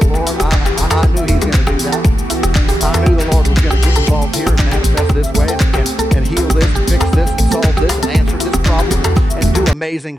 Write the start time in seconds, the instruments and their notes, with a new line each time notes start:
0.01 sub bass E1, analog synth pad E3 B3 F#4 G4, synth arpeggio sound A3, kick, closed hi-hat, shaker
0.14 djembe tone, shaker
0.27 synth arpeggio sound E4, open hi-hat, shaker
0.40 sub bass E1, cross-stick, closed hi-hat, djembe tone, shaker
0.52 synth arpeggio sound D4, kick, clap, closed hi-hat, shaker
0.65 synth arpeggio sound G4, djembe slap, shaker
0.77 sub bass E1, open hi-hat, djembe tone, shaker
0.90 synth arpeggio sound A4, closed hi-hat, mid tom, djembe slap, shaker
1.03 synth arpeggio sound B3, kick, cross-stick, closed hi-hat, djembe tone, shaker
1.16 bansuri E5, shaker
1.28 sub bass E1, synth arpeggio sound A3, bansuri E5, mid tom, open hi-hat, shaker
1.42 synth arpeggio sound G3, closed hi-hat, djembe tone, shaker
1.54 synth arpeggio sound B3, kick, clap, closed hi-hat, shaker
1.67 sub bass E1, synth arpeggio sound G4, cross-stick, djembe slap, djembe tone, shaker
1.79 open hi-hat, shaker
1.92 synth arpeggio sound A4, closed hi-hat, shaker
2.04 sub bass E1, synth arpeggio sound A3, kick, closed hi-hat, djembe tone, shaker
2.18 shaker
2.30 synth arpeggio sound E4, open hi-hat, djembe tone, shaker
2.43 sub bass E1, cross-stick, closed hi-hat, shaker
2.55 synth arpeggio sound D4, kick, clap, closed hi-hat, shaker
2.68 synth arpeggio sound G4, open hi-hat, djembe tone, shaker
2.81 sub bass E1, bansuri E5, open hi-hat, shaker
2.93 synth arpeggio sound A4, closed hi-hat, mid tom, djembe slap, djembe tone, shaker
3.06 synth arpeggio sound B3, kick, cross-stick, closed hi-hat, reverse cymbal, shaker
3.20 clap, shaker
3.31 sub bass B1, synth arpeggio sound A3, kick, open hi-hat, djembe tone, shaker
3.45 synth arpeggio sound G3, closed hi-hat, shaker
3.57 synth arpeggio sound B3, kick, clap, closed hi-hat, mid tom, djembe tone, shaker
3.71 sub bass B1, synth arpeggio sound G4, cross-stick, shaker
3.83 open hi-hat, djembe slap, shaker
3.96 synth arpeggio sound A4, closed hi-hat, djembe tone, shaker
4.07 sub bass A1, analog synth pad A3 C4, synth arpeggio sound A3, kick, closed hi-hat, djembe tone, shaker
4.22 muted conga, shaker
4.33 synth arpeggio sound E4, open hi-hat, shaker
4.46 sub bass A1, cross-stick, closed hi-hat, muted conga, djembe tone, high conga, shaker
4.59 synth arpeggio sound D4, kick, clap, closed hi-hat, shaker
4.71 synth arpeggio sound G4, djembe slap, djembe tone, shaker
4.84 sub bass A1, open hi-hat, muted conga, high conga, shaker
4.97 synth arpeggio sound A4, closed hi-hat, mid tom, djembe slap, shaker
5.09 synth arpeggio sound C4, kick, cross-stick, closed hi-hat, muted conga, djembe tone, low conga, shaker
5.23 bansuri E5, shaker
5.34 sub bass A1, synth arpeggio sound A3, bansuri E5, mid tom, open hi-hat, muted conga, djembe tone, low conga, shaker
5.48 synth arpeggio sound A4, bansuri G5, closed hi-hat, shaker
5.60 synth arpeggio sound C4, kick, clap, closed hi-hat, shaker
5.73 sub bass A1, synth arpeggio sound G4, cross-stick, muted conga, djembe slap, djembe tone, shaker
5.85 open hi-hat, high conga, shaker
5.99 synth arpeggio sound A4, closed hi-hat, muted conga, djembe tone, shaker
6.11 sub bass A1, synth arpeggio sound A3, kick, closed hi-hat, shaker
6.25 muted conga, shaker
6.37 synth arpeggio sound E4, open hi-hat, djembe tone, shaker
6.50 sub bass A1, cross-stick, closed hi-hat, muted conga, high conga, shaker
6.62 synth arpeggio sound D4, kick, clap, closed hi-hat, djembe tone, shaker
6.75 synth arpeggio sound G4, shaker
6.88 sub bass A1, open hi-hat, muted conga, high conga, shaker
7.00 synth arpeggio sound A4, bansuri G5, closed hi-hat, mid tom, djembe slap, djembe tone, shaker
7.13 synth arpeggio sound C4, kick, cross-stick, closed hi-hat, mid tom, muted conga, high conga, shaker
7.27 djembe tone, shaker
7.38 sub bass A1, synth arpeggio sound A3, open hi-hat, muted conga, shaker
7.51 synth arpeggio sound A4, closed hi-hat, high conga, low conga, shaker
7.63 synth arpeggio sound C4, kick, clap, closed hi-hat, mid tom, djembe tone, shaker
7.77 sub bass A1, synth arpeggio sound G4, cross-stick, muted conga, shaker
7.89 open hi-hat, djembe slap, djembe tone, shaker
8.03 synth arpeggio sound A4, closed hi-hat, muted conga, high conga, shaker
8.15 sub bass E1, analog synth pad E3 B3 F#4 G4, synth arpeggio sound A3, kick, closed hi-hat, shaker
8.28 muted conga, djembe tone, shaker
8.40 synth arpeggio sound E4, open hi-hat, shaker
8.53 sub bass E1, cross-stick, closed hi-hat, muted conga, djembe tone, high conga, shaker
8.66 synth arpeggio sound D4, kick, clap, closed hi-hat, shaker
8.79 synth arpeggio sound G4, djembe slap, shaker
8.91 sub bass E1, open hi-hat, muted conga, djembe tone, high conga, shaker
9.04 synth arpeggio sound A4, closed hi-hat, mid tom, djembe slap, shaker
9.16 synth arpeggio sound B3, kick, cross-stick, closed hi-hat, muted conga, djembe tone, low conga, shaker
9.30 bansuri E5, shaker
9.41 sub bass E1, synth arpeggio sound A3, bansuri E5, mid tom, open hi-hat, muted conga, low conga, shaker
9.55 synth arpeggio sound A4, closed hi-hat, djembe tone, shaker
9.67 synth arpeggio sound B3, kick, clap, closed hi-hat, shaker